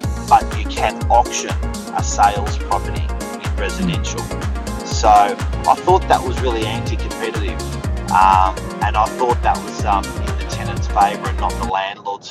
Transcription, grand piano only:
\new Staff \with { instrumentName = "Grand piano" } { \time 4/4 \key bes \dorian \tempo 4 = 123 <bes aes' des''>16 r8 <bes aes' des''>16 r8 <bes aes' c''>4 <bes aes' des''>16 r8 <bes aes' des''>16 r8 | <bes aes' des''>16 r8 <bes aes' des''>16 r8 <bes aes' c''>4 <bes aes' des''>16 r8 <bes aes' des''>16 r8 | <bes aes' des''>16 r8 <bes aes' des''>16 r8 <bes aes' c''>4 <bes aes' des''>16 r8 <bes aes' des''>16 r8 | <bes aes' des''>16 r8 <bes aes' des''>16 r8 <bes aes' c''>4 <bes aes' des''>16 r8 <bes aes' des''>16 r8 |
<g f' ees''>16 r8 <g f' ees''>16 r8 <g f' des''>4 <g f' ees''>16 r8 <g f' ees''>16 r8 | <g f' ees''>16 r8 <g f' ees''>16 r8 <g f' des''>4 <g f' ees''>16 r8 <g f' ees''>16 r8 | }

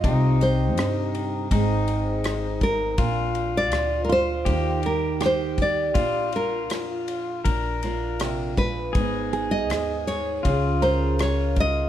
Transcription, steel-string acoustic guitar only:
\new Staff \with { instrumentName = "Steel-string acoustic guitar" } { \time 4/4 \key bes \mixolydian \tempo 4 = 80 << { <c' ees' g'>2 <c' ees' aes'>2 | <d' f'>2 <bes ees' g'>2 | <d' f'>2 d'8 <d' f'>4. | <ces' ees'>2 <des' f' aes'>2 | } \\ { c2 aes,2 | bes,2 ees2 | bes,2. c8 bes,8 | aes,2 des2 | } >> }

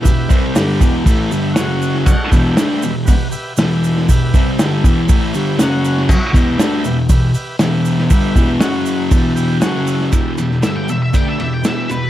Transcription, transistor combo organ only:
\new Staff \with { instrumentName = "Transistor combo organ" } { \time 4/4 \key e \minor \tempo 4 = 119 << { r1 | r1 | r1 | r1 |
r4. b''8 a''8 g''8 fis''8 e''8 | r1 | } \\ { <g' b' e''>4 <g' b' d''>4 <g' b' e''>8 <g' b' e''>8 <fis' cis'' fis''>4 | <fis' cis'' fis''>8 <g' b' e''>4~ <g' b' e''>16 r16 <g' b' fis''>8 <g' b' e''>8 <g' b' e''>4 | <g' b' e''>4 <g' b' e''>4 <g' b' e''>8 <g' b' e''>8 <fis' cis'' fis''>4 | <fis' cis'' e''>8 <g' b' e''>4~ <g' b' e''>16 r16 <g' b' e''>8 <g' b' e''>8 <g' b' e''>4 |
<g' b' e''>4 <fis' cis'' fis''>4 <g' b' e''>8 <g' b' e''>8 <fis' cis''>4 | <g' b' e''>8 <g' b' e''>8 <g' b' e''>4 <g' b' d''>4 <g' b' e''>4 | } >> }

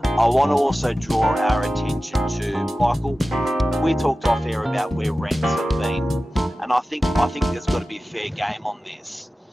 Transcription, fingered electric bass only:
\new Staff \with { instrumentName = "Fingered electric bass" } { \clef bass \time 4/4 \key ees \major \tempo 4 = 114 bes,,8. g,16 r16 bes,,8. bes,,8 r16 bes,,8 bes,,8 r16 | bes,,8. g,16 r16 bes,,8. bes,,8 r16 bes,,8 d,8 r16 | ees,8. c16 r16 ees,8. ees,8 r16 ees,8 c,8 r16 | f,16 r4 f,16 f,16 r16 f,16 r16 f,16 r4 r16 | }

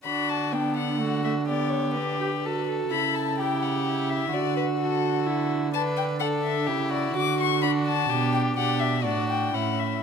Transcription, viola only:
\new Staff \with { instrumentName = "Viola" } { \time 3/4 \key d \major \tempo 4 = 126 d'4 b4 a8 a8 | b4 d'8 g'8 fis'4 | e'4 e'4 e'4 | fis'4 fis'4 e'4 |
d'4 d'4 e'4 | fis'4 d'4 d'4 | d'4 d'4 cis'4 | }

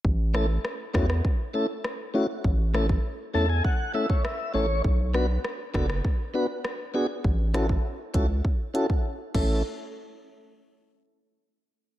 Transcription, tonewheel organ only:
\new Staff \with { instrumentName = "Tonewheel organ" } { \time 4/4 \key a \major \tempo 4 = 100 << { r1 | r4. a''16 gis''16 fis''8 e''16 cis''16 e''8 cis''8 | r1 | r1 |
r1 | } \\ { r8 <a cis' e' a'>8 r8 <a cis' e' fis'>8 r8 <a cis' e' a'>8 r8 <a cis' e' fis'>8 | r8 <a cis' e' a'>8 r8 <a cis' e' a'>8 r8 <a cis' e' a'>8 r8 <a cis' e' a'>8 | r8 <b d' fis' b'>8 r8 <b d' fis' a'>8 r8 <b d' fis' b'>8 r8 <b d' fis' gis'>8 | r8 <cis' e' fis' a'>8 r8 <cis' e' fis' a'>8 r8 <cis' e' fis' a'>8 r8 <a cis' e' a'>8 |
r1 | } >> }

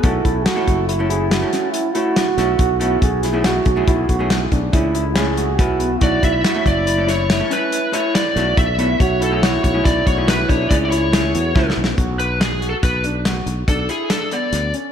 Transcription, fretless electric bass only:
\new Staff \with { instrumentName = "Fretless electric bass" } { \clef bass \time 7/4 \key b \dorian \tempo 4 = 141 b,,8 b,,8 r8 fis,,2 r2 b,,8 b,,4 | b,,4. b,,8 b,,8 b,,4 b,,8 cis,2 b,,4 | b,,8 b,,8 r8 fis,,2 r2 b,,8 b,,4 | b,,4. b,,8 b,,8 b,,4 b,,8 cis,4. e,8 cis,8 b,,8 |
b,,2 b,,4. b,,8 b,,8 r4. d,8 r8 | }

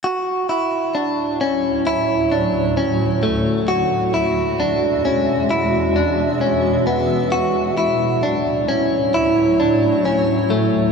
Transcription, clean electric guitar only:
\new Staff \with { instrumentName = "Clean electric guitar" } { \time 4/4 \key d \lydian \tempo 4 = 66 fis'8 e'8 d'8 cis'8 e'8 d'8 cis'8 a8 | fis'8 e'8 d'8 cis'8 e'8 d'8 cis'8 b8 | fis'8 e'8 d'8 cis'8 e'8 d'8 cis'8 a8 | }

